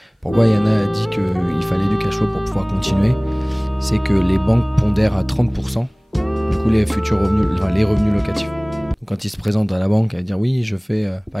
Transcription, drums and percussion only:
6.15 kick medium
6.15 closed hi-hat medium
6.36 closed hi-hat soft
6.51 kick medium
6.51 closed hi-hat medium
6.88 cross-stick medium
6.88 closed hi-hat medium
7.10 cross-stick soft
7.25 closed hi-hat medium
7.43 kick medium
7.61 closed hi-hat medium
7.97 kick medium
7.97 closed hi-hat soft
8.18 kick medium
8.18 cross-stick soft
8.18 closed hi-hat soft
8.34 cross-stick medium
8.34 closed hi-hat medium
8.72 closed hi-hat medium
8.91 kick medium

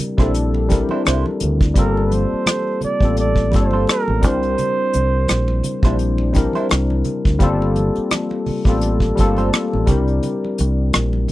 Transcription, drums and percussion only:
0.18 kick medium
0.18 closed hi-hat soft
0.34 closed hi-hat medium
0.34 muted conga soft
0.54 muted conga soft
0.70 kick medium
0.70 closed hi-hat medium
0.70 high conga medium
0.89 high conga medium
1.05 cross-stick medium
1.05 closed hi-hat medium
1.05 muted conga soft
1.26 muted conga soft
1.26 high conga soft
1.40 closed hi-hat medium
1.40 high conga soft
1.40 low conga medium
1.61 kick medium
1.61 closed hi-hat soft
1.76 kick loud
1.76 closed hi-hat medium
1.76 muted conga soft
1.76 low conga medium
1.97 muted conga soft
2.12 closed hi-hat medium
2.12 high conga medium
2.46 cross-stick loud
2.46 closed hi-hat medium
2.46 muted conga soft
2.46 high conga medium
2.81 closed hi-hat medium
2.81 low conga medium
3.00 kick medium
3.17 closed hi-hat medium
3.17 muted conga soft
3.36 kick medium
3.36 muted conga soft
3.52 kick medium
3.52 closed hi-hat medium
3.52 high conga medium
3.71 high conga medium
3.87 cross-stick loud
3.87 closed hi-hat medium
3.87 muted conga soft
4.08 muted conga soft
4.08 high conga medium
4.23 kick medium
4.23 closed hi-hat medium
4.23 low conga medium
4.43 closed hi-hat soft
4.58 closed hi-hat medium
4.58 muted conga soft
4.58 low conga medium
4.93 closed hi-hat medium
4.93 high conga medium
5.28 cross-stick medium
5.28 closed hi-hat medium
5.28 muted conga soft
5.28 high conga medium
5.48 muted conga soft
5.63 closed hi-hat medium
5.63 low conga medium
5.83 kick medium
5.83 closed hi-hat soft
5.99 closed hi-hat medium
6.18 muted conga soft
6.34 kick medium
6.34 cross-stick soft
6.34 closed hi-hat medium
6.34 high conga medium
6.53 closed hi-hat soft
6.53 high conga medium
6.69 cross-stick loud
6.69 closed hi-hat medium
6.69 muted conga soft
6.90 high conga medium
7.04 closed hi-hat medium
7.04 low conga medium
7.25 kick medium
7.40 kick loud
7.40 closed hi-hat medium
7.40 low conga medium
7.62 muted conga soft
7.76 closed hi-hat medium
7.76 high conga medium
7.96 closed hi-hat soft
8.11 cross-stick loud
8.11 closed hi-hat medium
8.11 high conga medium
8.31 muted conga soft
8.46 open hi-hat soft
8.46 low conga medium
8.65 kick medium
8.81 closed hi-hat medium
8.81 muted conga soft
9.00 kick medium
9.17 kick medium
9.17 closed hi-hat medium
9.17 high conga medium
9.37 closed hi-hat soft
9.37 high conga medium
9.53 cross-stick loud
9.53 closed hi-hat medium
9.53 muted conga soft
9.73 high conga medium
9.87 kick medium
9.87 closed hi-hat medium
9.87 low conga medium
10.08 closed hi-hat soft
10.23 closed hi-hat medium
10.23 muted conga soft
10.23 low conga medium
10.44 muted conga soft
10.58 closed hi-hat medium
10.58 high conga medium
10.93 cross-stick loud
10.93 closed hi-hat medium
10.93 muted conga soft
10.93 high conga medium
11.13 muted conga soft
11.28 low conga medium

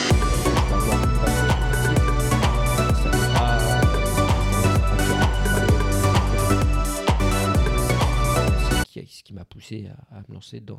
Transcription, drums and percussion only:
0.10 kick loud
0.10 closed hi-hat medium
0.10 crash loud
0.22 cross-stick medium
0.22 closed hi-hat soft
0.34 open hi-hat loud
0.45 closed hi-hat medium
0.57 kick loud
0.57 clap loud
0.57 closed hi-hat medium
0.69 closed hi-hat soft
0.80 open hi-hat loud
0.92 closed hi-hat medium
1.03 kick loud
1.03 closed hi-hat medium
1.15 closed hi-hat soft
1.27 open hi-hat loud
1.38 closed hi-hat medium
1.50 kick loud
1.50 clap loud
1.50 closed hi-hat medium
1.62 closed hi-hat soft
1.73 cross-stick medium
1.73 open hi-hat loud
1.85 cross-stick medium
1.85 closed hi-hat medium
1.96 kick loud
1.96 closed hi-hat medium
2.08 cross-stick medium
2.08 closed hi-hat soft
2.20 open hi-hat loud
2.31 closed hi-hat medium
2.43 kick loud
2.43 clap loud
2.43 closed hi-hat medium
2.55 closed hi-hat soft
2.66 open hi-hat loud
2.78 closed hi-hat medium
2.89 kick loud
2.89 closed hi-hat medium
3.01 closed hi-hat soft
3.13 open hi-hat loud
3.24 closed hi-hat medium
3.36 kick loud
3.36 clap loud
3.36 closed hi-hat medium
3.48 closed hi-hat soft
3.59 open hi-hat loud
3.71 closed hi-hat medium
3.82 kick loud
3.82 closed hi-hat medium
3.94 cross-stick medium
3.94 closed hi-hat soft
4.06 open hi-hat loud
4.17 closed hi-hat soft
4.29 kick loud
4.29 clap loud
4.29 closed hi-hat soft
4.41 closed hi-hat soft
4.52 open hi-hat loud
4.64 closed hi-hat medium
4.76 kick loud
4.76 closed hi-hat soft
4.87 closed hi-hat soft
4.99 open hi-hat loud
5.10 closed hi-hat medium
5.22 kick loud
5.22 clap loud
5.22 closed hi-hat soft
5.34 closed hi-hat soft
5.45 cross-stick medium
5.45 open hi-hat loud
5.57 cross-stick medium
5.57 closed hi-hat soft
5.69 kick loud
5.69 closed hi-hat medium
5.80 cross-stick medium
5.80 closed hi-hat soft
5.92 open hi-hat loud
6.03 closed hi-hat soft
6.15 kick loud
6.15 clap loud
6.15 closed hi-hat soft
6.27 closed hi-hat soft
6.38 open hi-hat loud
6.50 closed hi-hat medium
6.62 kick loud
6.62 closed hi-hat soft
6.73 closed hi-hat soft
6.85 open hi-hat loud
6.96 closed hi-hat soft
7.08 kick loud
7.08 clap loud
7.08 closed hi-hat soft
7.20 closed hi-hat soft
7.31 open hi-hat loud
7.43 closed hi-hat soft
7.55 kick loud
7.55 closed hi-hat medium
7.66 cross-stick medium
7.66 closed hi-hat soft
7.78 open hi-hat loud
7.89 closed hi-hat soft
8.01 kick loud
8.01 clap loud
8.01 closed hi-hat medium
8.13 closed hi-hat soft
8.24 open hi-hat loud
8.36 closed hi-hat medium
8.48 kick loud
8.48 closed hi-hat soft
8.59 closed hi-hat soft
8.71 open hi-hat loud

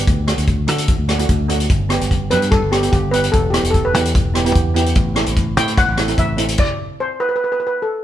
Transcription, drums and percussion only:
0.07 kick loud
0.07 closed hi-hat medium
0.28 cross-stick medium
0.28 closed hi-hat medium
0.38 closed hi-hat medium
0.47 kick medium
0.47 closed hi-hat medium
0.68 closed hi-hat medium
0.78 closed hi-hat medium
0.88 kick loud
0.88 closed hi-hat medium
1.09 cross-stick medium
1.09 closed hi-hat medium
1.19 closed hi-hat medium
1.29 kick medium
1.29 closed hi-hat medium
1.49 closed hi-hat medium
1.60 closed hi-hat medium
1.70 kick loud
1.70 closed hi-hat medium
1.90 cross-stick medium
1.90 closed hi-hat medium
2.01 closed hi-hat medium
2.11 kick medium
2.11 closed hi-hat medium
2.31 closed hi-hat medium
2.42 closed hi-hat medium
2.52 kick loud
2.52 cross-stick medium
2.52 closed hi-hat medium
2.73 cross-stick medium
2.73 closed hi-hat medium
2.83 closed hi-hat medium
2.93 kick medium
2.93 closed hi-hat medium
3.13 closed hi-hat medium
3.24 closed hi-hat medium
3.33 kick loud
3.33 closed hi-hat medium
3.54 cross-stick medium
3.54 closed hi-hat medium
3.64 closed hi-hat medium
3.74 kick medium
3.74 closed hi-hat medium
3.95 closed hi-hat medium
4.05 closed hi-hat medium
4.15 kick loud
4.15 closed hi-hat medium
4.35 cross-stick medium
4.35 closed hi-hat medium
4.46 closed hi-hat medium
4.55 kick medium
4.55 closed hi-hat medium
4.76 closed hi-hat medium
4.86 closed hi-hat medium
4.95 kick loud
4.95 closed hi-hat medium
5.16 cross-stick medium
5.16 closed hi-hat medium
5.26 closed hi-hat medium
5.36 kick medium
5.36 closed hi-hat medium
5.57 closed hi-hat medium
5.68 closed hi-hat medium
5.78 kick loud
5.78 cross-stick medium
5.78 closed hi-hat medium
5.98 cross-stick medium
5.98 closed hi-hat medium
6.08 closed hi-hat medium
6.18 kick medium
6.18 closed hi-hat medium
6.38 closed hi-hat medium
6.48 closed hi-hat medium
6.58 kick loud
6.58 crash medium

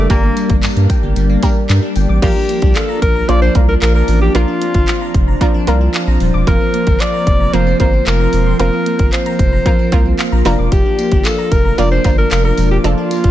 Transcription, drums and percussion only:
0.10 kick loud
0.10 closed hi-hat loud
0.10 tambourine soft
0.37 closed hi-hat medium
0.37 tambourine medium
0.50 kick medium
0.50 closed hi-hat medium
0.63 clap loud
0.63 closed hi-hat loud
0.63 tambourine medium
0.77 closed hi-hat medium
0.90 kick medium
0.90 closed hi-hat medium
0.90 tambourine soft
1.16 closed hi-hat medium
1.16 tambourine soft
1.43 kick loud
1.43 closed hi-hat medium
1.43 tambourine medium
1.69 clap loud
1.69 closed hi-hat loud
1.69 tambourine medium
1.96 open hi-hat medium
1.96 tambourine medium
2.22 kick loud
2.22 closed hi-hat loud
2.22 crash loud
2.49 closed hi-hat medium
2.62 kick medium
2.62 closed hi-hat soft
2.75 clap loud
2.75 closed hi-hat loud
3.02 kick loud
3.02 closed hi-hat medium
3.29 closed hi-hat medium
3.55 kick loud
3.55 closed hi-hat medium
3.82 clap loud
3.82 closed hi-hat loud
4.08 open hi-hat medium
4.35 closed hi-hat loud
4.62 closed hi-hat medium
4.74 kick medium
4.74 closed hi-hat soft
4.88 clap loud
4.88 closed hi-hat loud
5.14 kick loud
5.14 closed hi-hat medium
5.41 kick loud
5.41 closed hi-hat medium
5.67 closed hi-hat medium
5.94 clap loud
5.94 closed hi-hat loud
6.20 open hi-hat medium
6.47 kick loud
6.47 closed hi-hat medium
6.74 closed hi-hat medium
6.87 kick medium
6.87 closed hi-hat soft
7.00 clap loud
7.00 closed hi-hat loud
7.27 kick medium
7.27 closed hi-hat medium
7.54 closed hi-hat medium
7.80 kick loud
7.80 closed hi-hat medium
8.07 clap loud
8.07 closed hi-hat loud
8.33 open hi-hat medium
8.60 closed hi-hat medium
8.86 closed hi-hat medium
8.99 kick medium
8.99 closed hi-hat medium
9.13 clap loud
9.13 closed hi-hat loud
9.26 closed hi-hat soft
9.39 kick loud
9.39 closed hi-hat medium
9.66 kick loud
9.66 closed hi-hat medium
9.92 kick loud
9.92 closed hi-hat medium
10.19 clap loud
10.19 closed hi-hat loud
10.45 open hi-hat medium
10.72 kick loud
10.72 closed hi-hat medium
10.72 tambourine soft
10.99 closed hi-hat medium
10.99 tambourine medium
11.12 kick medium
11.12 closed hi-hat medium
11.25 clap loud
11.25 closed hi-hat loud
11.25 tambourine medium
11.52 kick medium
11.52 closed hi-hat medium
11.52 tambourine soft
11.78 closed hi-hat medium
11.78 tambourine soft
12.04 kick loud
12.04 closed hi-hat medium
12.04 tambourine medium
12.31 clap loud
12.31 closed hi-hat loud
12.31 tambourine medium
12.58 open hi-hat medium
12.58 tambourine medium
12.84 closed hi-hat medium
12.84 tambourine soft
13.11 closed hi-hat medium
13.11 tambourine medium
13.24 kick medium
13.24 closed hi-hat medium

